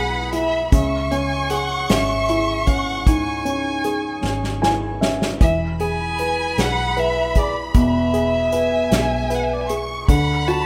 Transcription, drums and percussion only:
0.33 closed hi-hat
0.72 kick, closed hi-hat
1.11 closed hi-hat
1.50 closed hi-hat
1.89 snare, closed hi-hat
2.28 closed hi-hat
2.67 kick, closed hi-hat
3.07 kick, closed hi-hat
3.46 closed hi-hat
3.84 closed hi-hat
4.24 snare
4.44 snare
4.63 snare
5.02 snare
5.22 snare
5.41 kick, closed hi-hat
5.80 closed hi-hat
6.18 closed hi-hat
6.58 snare, closed hi-hat
6.97 closed hi-hat
7.35 kick, closed hi-hat
7.74 kick, closed hi-hat
8.14 closed hi-hat
8.52 closed hi-hat
8.92 snare, closed hi-hat
9.30 closed hi-hat
9.69 closed hi-hat
10.08 kick, closed hi-hat
10.48 closed hi-hat

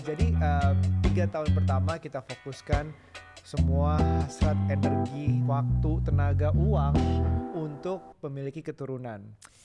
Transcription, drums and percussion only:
0.19 closed hi-hat
0.61 closed hi-hat
0.83 closed hi-hat
1.04 kick, cross-stick, closed hi-hat
1.46 closed hi-hat
1.68 closed hi-hat
1.89 closed hi-hat
2.30 closed hi-hat
2.53 closed hi-hat
2.73 kick, cross-stick, closed hi-hat
3.15 closed hi-hat
3.37 closed hi-hat
3.57 closed hi-hat
3.99 closed hi-hat
4.20 closed hi-hat
4.41 kick, cross-stick, closed hi-hat
4.83 closed hi-hat
5.06 closed hi-hat
6.95 kick, snare, crash

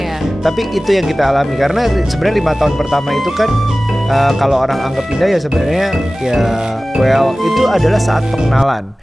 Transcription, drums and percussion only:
0.00 high bongo, high conga, claves
0.21 high bongo, low bongo, high conga, short guiro
0.42 high bongo, short guiro
0.62 high bongo, high conga, long guiro, claves
0.83 high conga
1.02 high bongo, high conga, short guiro, claves
1.23 high conga, short guiro
1.43 high bongo, high conga, long guiro
1.64 high conga
1.83 high bongo, low bongo, high conga, short guiro, claves
2.05 high conga, short guiro
2.25 high bongo, high conga, long guiro
2.46 high bongo, high conga
2.66 high bongo, high conga, short guiro, claves
2.86 high conga, short guiro
3.07 high bongo, high conga, long guiro
3.27 high bongo, high conga, claves
3.48 high bongo, low bongo, high conga, short guiro
3.68 high bongo, high conga, short guiro
3.88 high bongo, high conga, long guiro, claves
4.09 high conga
4.29 high bongo, high conga, short guiro, claves
4.50 high conga, short guiro
4.70 high bongo, high conga, long guiro
4.91 high conga
5.11 high bongo, low bongo, high conga, short guiro, claves
5.31 short guiro
5.52 high bongo, high conga, long guiro, claves
5.93 high bongo, high conga, long guiro, claves
6.33 high bongo, high conga, claves
6.95 high bongo, high conga, long guiro, claves
7.15 high bongo, high conga, long guiro, claves
7.36 high bongo, high conga
7.56 high bongo, high conga, short guiro, claves
7.77 high bongo, high conga, short guiro
7.97 high bongo, high conga, long guiro
8.17 high bongo, high conga
8.38 high bongo, low bongo, high conga, short guiro, claves
8.58 high conga, short guiro

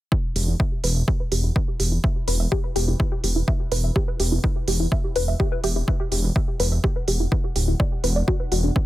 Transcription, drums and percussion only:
0.12 kick
0.36 open hi-hat
0.60 kick
0.84 open hi-hat
1.08 kick
1.32 open hi-hat
1.56 kick
1.80 open hi-hat
2.04 kick
2.28 open hi-hat
2.52 kick
2.76 open hi-hat
3.00 kick
3.24 open hi-hat
3.48 kick
3.72 open hi-hat
3.96 kick
4.20 open hi-hat
4.44 kick
4.68 open hi-hat
4.92 kick
5.16 open hi-hat
5.40 kick
5.64 open hi-hat
5.88 kick
6.12 open hi-hat
6.36 kick
6.60 open hi-hat
6.84 kick
7.08 open hi-hat
7.32 kick
7.56 open hi-hat
7.80 kick
8.04 open hi-hat
8.28 kick
8.52 open hi-hat
8.76 kick

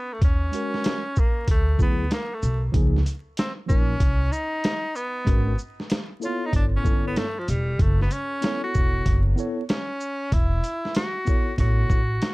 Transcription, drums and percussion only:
0.22 kick, closed hi-hat
0.53 closed hi-hat, shaker
0.74 snare
0.84 snare, closed hi-hat
1.16 kick, shaker
1.48 kick, closed hi-hat
1.79 kick, shaker
2.11 snare, closed hi-hat
2.43 shaker
2.74 kick, closed hi-hat
2.96 snare
3.06 closed hi-hat, shaker
3.37 snare, closed hi-hat
3.69 kick, shaker
4.00 kick, closed hi-hat
4.33 shaker
4.64 snare, closed hi-hat
4.95 shaker
5.27 kick, closed hi-hat
5.58 shaker
5.80 snare
5.90 snare, closed hi-hat
6.22 shaker
6.53 kick, closed hi-hat
6.85 kick, shaker
7.16 snare, closed hi-hat
7.48 closed hi-hat, shaker
7.79 kick, closed hi-hat
8.01 snare
8.11 closed hi-hat, shaker
8.42 snare, closed hi-hat
8.74 kick, shaker
9.06 kick, closed hi-hat
9.38 shaker
9.69 snare, closed hi-hat
10.01 shaker
10.32 kick, closed hi-hat
10.64 closed hi-hat, shaker
10.85 snare
10.95 snare, closed hi-hat
11.27 kick, shaker
11.58 kick, closed hi-hat
11.90 kick, shaker
12.22 snare, closed hi-hat

